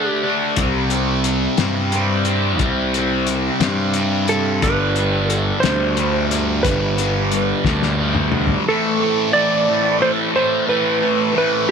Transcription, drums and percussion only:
0.56 kick loud
0.56 closed hi-hat medium
0.90 closed hi-hat medium
1.24 closed hi-hat medium
1.57 snare medium
1.57 closed hi-hat medium
1.92 closed hi-hat medium
2.25 closed hi-hat medium
2.59 kick loud
2.59 closed hi-hat medium
2.94 closed hi-hat medium
3.27 closed hi-hat medium
3.61 snare loud
3.61 closed hi-hat medium
3.94 closed hi-hat medium
4.28 closed hi-hat medium
4.62 kick loud
4.62 closed hi-hat medium
4.96 closed hi-hat medium
5.30 closed hi-hat medium
5.63 snare loud
5.63 closed hi-hat medium
5.97 closed hi-hat medium
6.31 closed hi-hat medium
6.64 kick loud
6.64 closed hi-hat medium
6.98 closed hi-hat medium
7.32 closed hi-hat medium
7.65 kick medium
7.65 snare medium
7.83 snare soft
8.15 mid tom medium
8.32 mid tom medium
8.47 floor tom medium

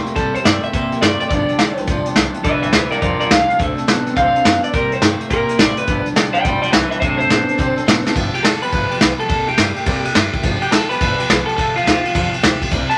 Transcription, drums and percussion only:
0.06 closed hi-hat medium
0.16 kick loud
0.16 closed hi-hat medium
0.35 closed hi-hat medium
0.45 snare loud
0.45 closed hi-hat medium
0.63 closed hi-hat medium
0.73 kick loud
0.73 closed hi-hat medium
0.92 closed hi-hat medium
1.02 snare loud
1.02 closed hi-hat medium
1.20 closed hi-hat medium
1.30 kick loud
1.30 closed hi-hat medium
1.49 closed hi-hat medium
1.59 snare medium
1.59 closed hi-hat medium
1.77 closed hi-hat medium
1.87 kick loud
1.87 closed hi-hat medium
2.06 closed hi-hat medium
2.16 snare loud
2.16 closed hi-hat medium
2.34 closed hi-hat medium
2.44 kick loud
2.44 closed hi-hat loud
2.63 closed hi-hat medium
2.73 snare loud
2.73 closed hi-hat medium
2.92 closed hi-hat medium
3.02 kick loud
3.02 closed hi-hat medium
3.21 closed hi-hat medium
3.31 snare loud
3.31 closed hi-hat medium
3.50 closed hi-hat medium
3.60 kick loud
3.60 closed hi-hat medium
3.78 closed hi-hat medium
3.88 snare loud
3.88 closed hi-hat medium
4.07 closed hi-hat medium
4.16 kick loud
4.16 closed hi-hat medium
4.35 closed hi-hat medium
4.45 snare loud
4.45 closed hi-hat medium
4.63 closed hi-hat medium
4.74 kick loud
4.74 closed hi-hat medium
4.92 closed hi-hat medium
5.02 snare loud
5.02 closed hi-hat medium
5.21 closed hi-hat medium
5.30 kick loud
5.30 closed hi-hat medium
5.49 closed hi-hat medium
5.59 snare loud
5.59 closed hi-hat medium
5.77 closed hi-hat medium
5.87 kick loud
5.87 closed hi-hat medium
6.06 closed hi-hat medium
6.16 snare loud
6.16 closed hi-hat medium
6.35 closed hi-hat medium
6.45 kick loud
6.45 closed hi-hat medium
6.63 closed hi-hat medium
6.73 snare loud
6.73 closed hi-hat medium
6.92 closed hi-hat medium
7.02 kick loud
7.02 closed hi-hat medium
7.20 closed hi-hat medium
7.30 snare medium
7.30 closed hi-hat medium
7.49 closed hi-hat medium
7.59 kick loud
7.59 closed hi-hat medium
7.78 closed hi-hat medium
7.88 snare loud
7.88 closed hi-hat medium
8.06 snare medium
8.16 kick loud
8.16 ride medium
8.34 ride medium
8.44 snare loud
8.44 ride medium
8.62 ride medium
8.73 kick loud
8.73 ride medium
8.91 ride medium
9.01 snare loud
9.01 ride medium
9.20 ride medium
9.29 kick loud
9.29 ride medium
9.48 ride medium
9.58 snare medium
9.58 ride medium
9.76 ride medium
9.86 kick loud
9.86 ride medium
10.05 ride medium
10.15 snare loud
10.15 ride medium
10.33 kick loud
10.33 ride medium
10.43 kick loud
10.43 ride medium
10.62 ride medium
10.72 snare loud
10.72 ride medium
10.91 ride medium
11.01 kick loud
11.01 ride medium
11.20 ride medium
11.30 snare loud
11.30 ride medium
11.49 ride medium
11.58 kick loud
11.58 ride medium
11.77 ride medium
11.87 snare medium
11.87 ride medium
12.05 ride medium
12.15 kick loud
12.15 ride medium
12.34 ride medium
12.43 snare loud
12.43 ride medium
12.62 kick medium
12.62 ride medium
12.72 kick loud
12.72 ride medium
12.91 ride medium

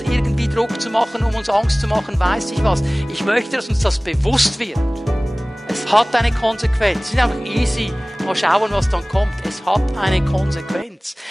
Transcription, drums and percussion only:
0.07 kick loud
0.07 closed hi-hat loud
0.07 shaker medium
0.27 shaker medium
0.38 closed hi-hat medium
0.58 shaker soft
0.69 snare loud
0.69 clap loud
0.69 closed hi-hat loud
0.69 shaker medium
0.88 closed hi-hat medium
0.88 shaker soft
1.01 open hi-hat medium
1.01 shaker soft
1.20 kick loud
1.20 shaker soft
1.31 closed hi-hat medium
1.31 shaker medium
1.52 shaker medium
1.63 kick loud
1.63 closed hi-hat medium
1.83 shaker soft
1.95 snare loud
1.95 clap loud
1.95 closed hi-hat medium
1.95 shaker medium
2.14 kick loud
2.14 shaker medium
2.26 closed hi-hat medium
2.26 shaker medium
2.45 shaker medium
2.57 kick loud
2.57 closed hi-hat loud
2.57 shaker medium
2.77 shaker medium
2.88 closed hi-hat medium
3.08 shaker soft
3.19 snare loud
3.19 clap loud
3.19 closed hi-hat loud
3.19 shaker medium
3.38 closed hi-hat medium
3.38 shaker soft
3.51 snare soft
3.51 closed hi-hat medium
3.51 shaker soft
3.70 kick loud
3.70 closed hi-hat medium
3.70 shaker soft
3.81 kick medium
3.81 closed hi-hat medium
3.81 shaker medium
4.01 closed hi-hat medium
4.01 shaker medium
4.13 kick loud
4.13 closed hi-hat medium
4.33 shaker soft
4.45 snare loud
4.45 clap medium
4.45 closed hi-hat medium
4.45 shaker medium
4.64 shaker medium
4.75 kick medium
4.75 closed hi-hat medium
4.75 shaker medium
4.96 shaker medium
5.07 kick loud
5.07 closed hi-hat loud
5.07 shaker medium
5.26 shaker medium
5.38 closed hi-hat medium
5.57 shaker medium
5.69 snare loud
5.69 clap medium
5.69 closed hi-hat loud
5.69 shaker medium
5.88 closed hi-hat medium
5.88 shaker soft
6.00 open hi-hat medium
6.00 shaker soft
6.20 kick loud
6.20 shaker soft
6.31 closed hi-hat medium
6.31 shaker medium
6.51 shaker medium
6.63 kick loud
6.63 closed hi-hat medium
6.83 shaker medium
6.94 snare loud
6.94 clap loud
6.94 closed hi-hat medium
6.94 shaker medium
7.14 kick medium
7.14 shaker medium
7.25 closed hi-hat medium
7.25 shaker medium
7.45 shaker medium
7.56 kick loud
7.56 closed hi-hat loud
7.56 shaker medium
7.76 shaker medium
7.88 closed hi-hat medium
8.07 shaker medium
8.19 snare loud
8.19 clap loud
8.19 closed hi-hat loud
8.19 shaker medium
8.38 closed hi-hat medium
8.38 shaker medium
8.50 snare soft
8.50 open hi-hat medium
8.50 shaker soft
8.70 shaker soft
8.81 kick loud
8.81 closed hi-hat medium
8.81 shaker medium
9.01 shaker medium
9.13 kick loud
9.13 closed hi-hat medium
9.33 shaker medium
9.45 snare loud
9.45 clap loud
9.45 closed hi-hat loud
9.45 shaker medium
9.64 shaker medium
9.75 kick medium
9.75 closed hi-hat medium
9.75 shaker soft
9.95 shaker medium
10.07 kick loud
10.07 closed hi-hat loud
10.07 shaker medium
10.26 shaker medium
10.38 closed hi-hat medium
10.57 shaker soft
10.69 snare loud
10.69 clap loud
10.69 closed hi-hat loud
10.69 shaker medium

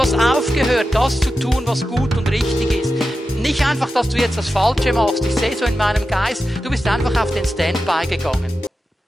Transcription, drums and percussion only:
0.04 kick loud
0.04 closed hi-hat medium
0.19 closed hi-hat medium
0.34 closed hi-hat medium
0.48 snare soft
0.48 closed hi-hat soft
0.63 snare loud
0.77 closed hi-hat medium
0.92 kick medium
0.92 open hi-hat medium
1.08 closed hi-hat medium
1.22 kick loud
1.22 closed hi-hat medium
1.37 closed hi-hat soft
1.51 kick medium
1.51 closed hi-hat medium
1.67 closed hi-hat medium
1.82 high tom medium
1.97 mid tom medium
2.11 mid tom medium
2.26 floor tom medium
2.41 kick loud
2.41 crash medium
2.56 closed hi-hat medium
2.70 kick medium
2.70 closed hi-hat medium
2.86 closed hi-hat soft
3.01 snare loud
3.14 closed hi-hat soft
3.29 closed hi-hat medium
3.44 closed hi-hat soft
3.59 kick medium
3.59 closed hi-hat medium
3.74 closed hi-hat soft
3.89 closed hi-hat medium
4.04 closed hi-hat medium
4.19 snare loud
4.33 closed hi-hat medium
4.48 open hi-hat medium
4.63 closed hi-hat medium
4.78 kick loud
4.78 closed hi-hat medium
4.93 closed hi-hat medium
5.07 closed hi-hat medium
5.22 snare soft
5.22 closed hi-hat soft
5.37 snare loud
5.51 closed hi-hat medium
5.66 kick medium
5.66 closed hi-hat medium
5.82 closed hi-hat medium
5.96 kick medium
5.96 closed hi-hat medium
6.11 closed hi-hat soft
6.25 closed hi-hat medium
6.41 closed hi-hat medium
6.56 high tom medium
6.85 mid tom medium
7.00 floor tom medium
7.15 kick medium
7.15 closed hi-hat medium
7.31 snare soft
7.31 closed hi-hat soft
7.44 kick medium
7.44 closed hi-hat medium
7.60 snare soft
7.60 closed hi-hat soft
7.75 snare medium
7.89 closed hi-hat soft
8.04 closed hi-hat medium
8.19 snare soft
8.19 closed hi-hat soft
8.33 kick medium
8.33 closed hi-hat medium
8.49 closed hi-hat soft
8.63 closed hi-hat medium

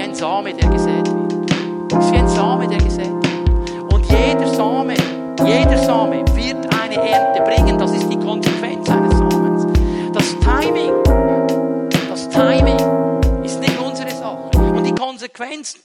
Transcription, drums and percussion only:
0.19 closed hi-hat medium
0.62 kick loud
0.62 closed hi-hat medium
1.05 closed hi-hat medium
1.30 closed hi-hat soft
1.48 snare medium
1.48 closed hi-hat medium
1.90 closed hi-hat medium
2.16 kick medium
2.35 closed hi-hat medium
2.79 kick medium
2.79 closed hi-hat medium
3.04 closed hi-hat soft
3.24 snare loud
3.24 closed hi-hat medium
3.47 kick medium
3.67 closed hi-hat medium
3.91 kick medium
3.91 closed hi-hat soft
4.10 kick loud
4.10 closed hi-hat medium
4.10 shaker medium
4.53 closed hi-hat medium
4.53 shaker soft
4.96 snare loud
4.96 closed hi-hat medium
4.96 shaker medium
5.38 closed hi-hat medium
5.38 shaker soft
5.63 kick medium
5.63 closed hi-hat soft
5.83 closed hi-hat medium
5.83 shaker medium
6.27 kick medium
6.27 closed hi-hat medium
6.27 shaker soft
6.72 snare loud
6.72 closed hi-hat medium
6.72 shaker medium
7.12 closed hi-hat medium
7.12 shaker medium
7.57 kick loud
7.57 closed hi-hat medium
7.57 shaker medium
8.01 closed hi-hat medium
8.01 shaker soft
8.43 snare loud
8.43 closed hi-hat medium
8.43 shaker medium
8.86 closed hi-hat medium
8.86 shaker soft
9.11 kick medium
9.11 closed hi-hat soft
9.31 closed hi-hat medium
9.31 shaker medium
9.75 kick medium
9.75 closed hi-hat medium
9.75 shaker soft
10.19 snare loud
10.19 closed hi-hat medium
10.19 shaker medium
10.42 kick medium
10.60 closed hi-hat medium
10.60 shaker medium
11.05 kick loud
11.05 closed hi-hat medium
11.05 shaker medium
11.49 closed hi-hat medium
11.49 shaker soft
11.91 snare loud
11.91 closed hi-hat medium
11.91 shaker medium
12.33 closed hi-hat medium
12.33 shaker medium
12.58 kick medium
12.58 closed hi-hat soft
12.79 closed hi-hat medium
12.79 shaker medium
13.23 kick medium
13.23 closed hi-hat medium
13.23 shaker soft
13.67 snare loud
13.67 closed hi-hat medium
13.67 shaker medium
14.08 closed hi-hat medium
14.08 shaker medium
14.53 kick loud
14.53 closed hi-hat medium
14.53 shaker medium

